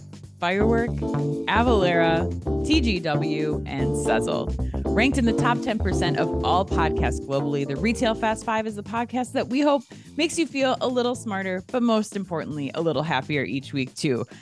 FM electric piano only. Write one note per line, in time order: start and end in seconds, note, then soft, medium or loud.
0.60 0.79 A#3 medium
0.60 0.79 C#4 medium
0.60 0.79 E4 medium
0.60 0.79 G4 medium
1.01 1.41 A#3 medium
1.01 1.41 C#4 medium
1.01 1.42 E4 medium
1.01 1.42 A4 medium
1.66 1.88 C4 medium
1.66 1.89 E4 medium
1.66 1.89 F4 medium
1.66 1.89 G4 loud
1.93 2.29 C4 medium
1.93 2.30 E4 medium
1.93 2.30 F4 medium
1.93 2.30 A4 loud
2.46 2.99 A#3 medium
2.46 2.99 D4 medium
2.46 2.99 E4 medium
2.46 3.00 G4 medium
3.14 3.54 A#3 medium
3.14 3.54 D4 medium
3.14 3.54 E4 medium
3.14 3.20 F4 medium
3.21 3.57 G4 medium
3.79 4.01 A#3 medium
3.79 4.01 D4 medium
3.79 4.01 F4 medium
3.79 4.01 A4 medium
4.05 4.42 A#3 medium
4.05 4.42 D4 medium
4.05 4.42 F4 medium
4.05 4.42 A4 loud
4.85 5.04 A#3 medium
4.85 5.04 C#4 medium
4.85 5.04 E4 medium
4.85 5.04 G4 medium
5.26 5.66 A#3 medium
5.26 5.66 C#4 medium
5.26 5.66 E4 medium
5.26 5.67 A#4 medium
5.91 6.13 C4 medium
5.91 6.13 E4 medium
5.91 6.14 F4 medium
5.91 6.14 G4 medium
6.17 6.54 C4 medium
6.17 6.54 E4 medium
6.17 6.54 F4 medium
6.17 6.54 A4 loud
6.71 7.24 A#3 medium
6.71 7.24 D4 medium
6.71 7.24 E4 medium
6.71 7.24 G4 loud
7.39 7.79 A#3 medium
7.39 7.79 D4 medium
7.39 7.79 E4 medium
7.39 7.51 A#4 medium
7.66 7.77 A#4 medium
7.66 7.77 D5 medium
7.77 7.92 A4 medium
7.77 7.92 C5 medium
7.92 8.03 G4 medium
7.92 8.18 A#4 medium
8.04 8.26 A3 medium
8.04 8.26 C#4 medium
8.04 8.26 E4 medium
8.04 8.26 G4 medium
8.30 8.67 A3 medium
8.30 8.67 C#4 medium
8.30 8.67 E4 medium
8.30 8.67 A4 loud